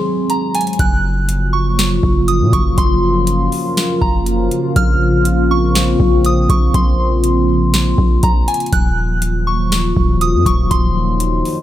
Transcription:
Already playing: analog synth pad D#3 F#3 G#3 C4 G#4, synth bell C6
0.30 synth bell A#5, closed hi-hat
0.55 synth bell G#5, closed hi-hat
0.61 closed hi-hat
0.67 closed hi-hat
0.73 closed hi-hat
0.79 808-style bass F#1, analog synth pad C#3 F3 A#3 F4, synth bell F#6, kick, closed hi-hat
1.29 closed hi-hat
1.53 synth bell C#6
1.79 snare, closed hi-hat
2.03 808-style bass F#1, kick
2.28 synth bell D#6, closed hi-hat
2.40 808-style bass A#2
2.53 808-style bass F#1, synth bell C#6, kick, closed hi-hat
2.78 808-style bass F#1, synth bell C6, kick, closed hi-hat
3.27 closed hi-hat
3.52 open hi-hat
3.77 snare, closed hi-hat
4.01 808-style bass F#1, synth bell A#5, kick
4.26 closed hi-hat
4.51 closed hi-hat
4.76 808-style bass A#1, analog synth pad C4, synth bell F6, kick, closed hi-hat
5.25 closed hi-hat
5.51 synth bell C#6
5.75 snare, closed hi-hat
6.00 808-style bass A#1, kick
6.25 synth bell D#6, closed hi-hat
6.49 808-style bass A#1, synth bell C#6, kick, closed hi-hat
6.74 808-style bass A#1, synth bell C6, kick, closed hi-hat
7.24 closed hi-hat
7.74 snare, closed hi-hat
7.98 808-style bass A#1, kick
8.23 808-style bass A#1, synth bell A#5, kick, closed hi-hat
8.48 synth bell G#5, closed hi-hat
8.54 closed hi-hat
8.60 closed hi-hat
8.66 closed hi-hat
8.73 808-style bass D#1, analog synth pad D#3 F3 F#3, synth bell F#6, kick, closed hi-hat
9.22 closed hi-hat
9.47 synth bell C#6
9.72 snare, closed hi-hat
9.97 808-style bass D#1, kick
10.21 synth bell D#6, closed hi-hat
10.34 808-style bass F#2
10.46 808-style bass D#1, synth bell C#6, kick, closed hi-hat
10.71 808-style bass D#1, analog synth pad D#4, synth bell C6, kick, closed hi-hat
11.20 closed hi-hat
11.45 open hi-hat

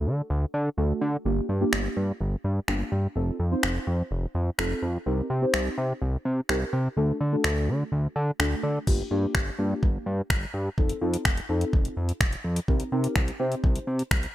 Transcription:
Already playing: synth stab A3 D4 F#4 A4
0.06 analog synth bass D3
0.30 analog synth bass D2
0.54 analog synth bass D3
0.77 analog synth bass D2, synth stab A3 D4 F#4 A4
1.01 analog synth bass D3
1.25 analog synth bass G1, synth stab A#3 D4 F4 G4
1.49 analog synth bass G2
1.61 synth stab A#3 D4 F4 G4
1.73 analog synth bass G1, finger snap
1.97 analog synth bass G2
2.21 analog synth bass G1
2.44 analog synth bass G2
2.68 analog synth bass G1, synth stab A#3 D4 F4 G4, finger snap
2.92 analog synth bass G2
3.16 analog synth bass F1, synth stab C4 D#4 F4 A4
3.40 analog synth bass F2
3.51 synth stab C4 D#4 F4 C5
3.63 analog synth bass F1, finger snap
3.87 analog synth bass F2
4.11 analog synth bass F1
4.35 analog synth bass F2
4.58 analog synth bass F1, synth stab C4 D#4 F4 A4, finger snap
4.82 analog synth bass F2
5.06 analog synth bass C2, synth stab C4 D#4 G4 A#4
5.30 analog synth bass C3
5.42 synth stab C4 D#4 G4 C5
5.54 analog synth bass C2, finger snap
5.78 analog synth bass C3
6.02 analog synth bass C2
6.25 analog synth bass C3
6.49 analog synth bass C2, synth stab C4 D#4 G4 A#4, finger snap
6.73 analog synth bass C3
6.97 analog synth bass D2, synth stab A3 D4 F#4 A4
7.21 analog synth bass D3
7.32 synth stab A3 D4 F#4 A4
7.44 analog synth bass D2, finger snap
7.68 analog synth bass D3
7.92 analog synth bass D2
8.16 analog synth bass D3
8.39 analog synth bass D2, synth stab A3 D4 F#4 A4, finger snap
8.63 analog synth bass D3
8.87 analog synth bass G1, synth stab A#3 D4 F4 G4, kick, crash
9.11 analog synth bass G2, synth stab A#3 D4 F4 G4
9.35 analog synth bass G1, finger snap, kick
9.59 analog synth bass G2, synth stab A#3 D4 F4 G4
9.83 analog synth bass G1, kick
10.06 analog synth bass G2
10.30 analog synth bass G1, finger snap, kick
10.54 analog synth bass G2
10.78 analog synth bass F1, synth stab C4 D#4 F4 A4, kick
10.89 closed hi-hat
11.01 analog synth bass F2, synth stab C4 D#4 F4 A4
11.14 closed hi-hat
11.25 analog synth bass F1, finger snap, kick
11.37 closed hi-hat
11.49 analog synth bass F2, synth stab C4 D#4 F4 A4
11.61 closed hi-hat
11.73 analog synth bass F1, kick
11.85 closed hi-hat
11.97 analog synth bass F2
12.09 closed hi-hat
12.21 analog synth bass F1, finger snap, kick
12.33 closed hi-hat
12.44 analog synth bass F2
12.56 closed hi-hat
12.68 analog synth bass C2, synth stab C4 D#4 G4 A#4, kick
12.80 closed hi-hat
12.92 analog synth bass C3, synth stab C4 D#4 G4 A#4
13.04 closed hi-hat
13.16 analog synth bass C2, finger snap, kick
13.28 closed hi-hat
13.39 analog synth bass C3, synth stab C4 D#4 G4 C5
13.52 closed hi-hat
13.64 analog synth bass C2, kick
13.76 closed hi-hat
13.87 analog synth bass C3
13.99 closed hi-hat
14.11 analog synth bass C2, finger snap, kick
14.23 closed hi-hat

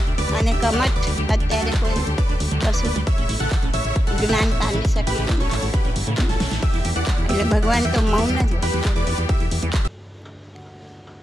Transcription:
Already playing: string section D3 G3 A3 G4
0.07 fm bass D2, acid bass D4, closed hi-hat
0.18 fm bass D2, acid bass A3, supersaw synth B4 D5, synth pluck D6, open hi-hat
0.29 fm bass D2, closed hi-hat
0.40 acid bass D3, kick, closed hi-hat
0.51 fm bass D2, acid bass D4, supersaw synth G4 E5, synth pluck E6, closed hi-hat
0.62 fm bass D2, open hi-hat
0.74 fm bass D2, acid bass D3, supersaw synth D5 F#5, synth pluck F#6, closed hi-hat
0.85 acid bass G3, kick, clap, closed hi-hat
0.96 fm bass D2, supersaw synth B4 D5, synth pluck D6, closed hi-hat
1.07 fm bass D2, acid bass A3, open hi-hat
1.18 fm bass D2, acid bass G3, closed hi-hat
1.29 acid bass D3, kick, closed hi-hat
1.40 fm bass D2, acid bass D4, closed hi-hat
1.51 fm bass D2, supersaw synth F#4 A4, acid bass G4, synth pluck A5, open hi-hat
1.62 fm bass D2, acid bass D3, closed hi-hat
1.74 acid bass G3, kick, clap, closed hi-hat
1.85 fm bass D2, acid bass D4, supersaw synth A4 C5, synth pluck C6, closed hi-hat
1.96 fm bass D2, acid bass A3, open hi-hat
2.07 fm bass D2, closed hi-hat
2.18 acid bass D3, supersaw synth B4 D5, synth pluck D6, kick, closed hi-hat
2.29 fm bass D2, acid bass D4, closed hi-hat
2.40 fm bass D2, open hi-hat
2.51 fm bass D2, acid bass D3, closed hi-hat
2.62 acid bass G3, kick, clap, closed hi-hat
2.74 fm bass D2, supersaw synth B4 D5, synth pluck D6, closed hi-hat
2.85 fm bass D2, acid bass A3, open hi-hat
2.96 fm bass D2, acid bass G3, closed hi-hat
3.07 string section C#3 E3 E4, acid bass C#3, supersaw synth C#5 E5, synth pluck E6, kick, closed hi-hat
3.18 fm bass A1, acid bass C#4, closed hi-hat
3.29 fm bass A1, acid bass E4, open hi-hat
3.40 fm bass A1, acid bass C#3, supersaw synth A4 F#5, synth pluck F#6, closed hi-hat
3.51 acid bass E3, kick, clap, closed hi-hat
3.62 fm bass A1, acid bass C#4, closed hi-hat
3.74 fm bass A1, acid bass A3, supersaw synth C#5 E5, synth pluck E6, open hi-hat
3.85 fm bass A1, closed hi-hat
3.96 acid bass C#3, kick, closed hi-hat
4.07 fm bass A1, acid bass C#4, supersaw synth A4 F#5, synth pluck F#6, closed hi-hat
4.18 fm bass A1, open hi-hat
4.29 fm bass A1, acid bass C#3, supersaw synth E5 G5, synth pluck G6, closed hi-hat
4.40 acid bass E3, kick, clap, closed hi-hat
4.51 fm bass A1, supersaw synth C#5 E5, synth pluck E6, closed hi-hat
4.62 fm bass A1, acid bass A3, open hi-hat
4.74 fm bass A1, acid bass E3, closed hi-hat
4.85 acid bass C#3, kick, closed hi-hat
4.96 fm bass A1, acid bass C#4, closed hi-hat
5.07 fm bass A1, acid bass E4, supersaw synth G4 B4, synth pluck B5, open hi-hat
5.18 fm bass A1, acid bass C#3, closed hi-hat
5.29 kick, clap, closed hi-hat
5.40 fm bass A1, acid bass C#4, supersaw synth A4 C#5, synth pluck C#6, closed hi-hat
5.51 fm bass A1, acid bass A3, clap, open hi-hat
5.63 fm bass A1, open hi-hat
5.74 acid bass C#3, supersaw synth G4 B4, synth pluck B5, kick, closed hi-hat
5.85 fm bass A1, acid bass C#4, closed hi-hat
5.96 fm bass G1, open hi-hat
6.07 fm bass A2, acid bass C#3, closed hi-hat
6.18 acid bass E3, kick, clap, closed hi-hat
6.29 fm bass A1, supersaw synth C#4 A4, synth pluck A5, snare, closed hi-hat
6.40 fm bass B1, acid bass A3, snare, open hi-hat
6.51 fm bass A1, acid bass E3, snare, closed hi-hat
6.62 acid bass E3, string section G3 B3 G4, supersaw synth G4 E5, synth pluck E6, kick, closed hi-hat
6.74 fm bass E2, acid bass E4, closed hi-hat
6.85 fm bass E2, acid bass G4, open hi-hat
6.96 fm bass E2, acid bass E3, supersaw synth D5 F#5, synth pluck F#6, closed hi-hat
7.07 acid bass G3, kick, clap, closed hi-hat
7.18 fm bass E2, acid bass E4, closed hi-hat
7.29 fm bass E2, acid bass B3, supersaw synth G4 E5, synth pluck E6, open hi-hat
7.40 fm bass E2, closed hi-hat
7.51 acid bass E3, kick, closed hi-hat
7.62 fm bass E2, acid bass E4, supersaw synth D5 F#5, synth pluck F#6, closed hi-hat
7.74 fm bass E2, open hi-hat
7.85 fm bass E2, acid bass E3, supersaw synth E5 G5, synth pluck G6, closed hi-hat
7.96 acid bass G3, kick, clap, closed hi-hat
8.07 fm bass E2, supersaw synth G4 E5, synth pluck E6, closed hi-hat
8.18 fm bass E2, acid bass B3, open hi-hat
8.29 fm bass E2, acid bass G3, closed hi-hat
8.40 acid bass E3, kick, closed hi-hat
8.51 fm bass E2, acid bass E4, closed hi-hat
8.62 fm bass E2, supersaw synth G4 B4, acid bass G4, synth pluck B5, open hi-hat
8.74 fm bass E2, acid bass E3, closed hi-hat
8.85 acid bass G3, kick, clap, closed hi-hat
8.96 fm bass E2, acid bass E4, supersaw synth B4 D5, synth pluck D6, closed hi-hat
9.07 fm bass E2, acid bass B3, open hi-hat
9.18 fm bass E2, closed hi-hat
9.29 acid bass E3, supersaw synth G4 E5, synth pluck E6, kick, closed hi-hat
9.40 fm bass E2, acid bass E4, closed hi-hat
9.51 fm bass E2, open hi-hat
9.63 fm bass E2, acid bass E3, closed hi-hat
9.74 acid bass G3, kick, clap, closed hi-hat

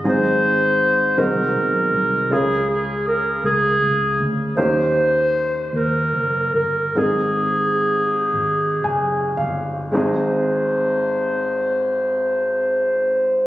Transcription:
0.04 fingered electric bass G#1, grand piano G#2 G#3 C4 D#4 G#4, clarinet C5
1.17 fingered electric bass C2, grand piano D#3 G#3 C4 D#4 F#4, clarinet A#4
1.56 fingered electric bass B1
1.94 fingered electric bass C2
2.30 fingered electric bass C#2, grand piano C#3 G#3 C#4 F4 G#4, clarinet G#4
2.70 clarinet G#4
3.07 clarinet A#4
3.44 fingered electric bass C#2, clarinet G#4
3.82 fingered electric bass C#2
4.20 fingered electric bass D2
4.57 fingered electric bass D#2, grand piano D#3 A#3 C#4 D#4 G4, clarinet C5
5.73 fingered electric bass D#2, clarinet A#4
6.13 fingered electric bass F#1
6.54 fingered electric bass G1, clarinet A#4
6.95 fingered electric bass G#1, grand piano G#2 G#3 C4 D#4 G#4, clarinet G#4
8.33 fingered electric bass G#1
8.84 fingered electric bass F#1, grand piano G#5
9.37 fingered electric bass G1, grand piano F5
9.92 grand piano G#1 G#3 C4 D#4, fingered electric bass G#1
9.97 grand piano G#4, clarinet C5

